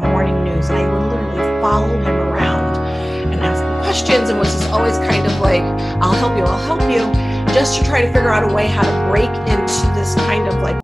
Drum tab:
HH |----------------|----------------|x-x-x-x-x-x-x-x-|x-x-x-x-x-x-x-x-|
SD |----------------|--------o-oo--oo|----o----o--o---|----o----o--o---|
BD |----------------|----------------|o-----o-o-o---o-|o-----o-o-o-----|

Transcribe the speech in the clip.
morning news, and I would literally follow him around and ask him questions, and was just always kind of like, "I'll help you, I'll help you," just to try to figure out a way how to break into this kind of like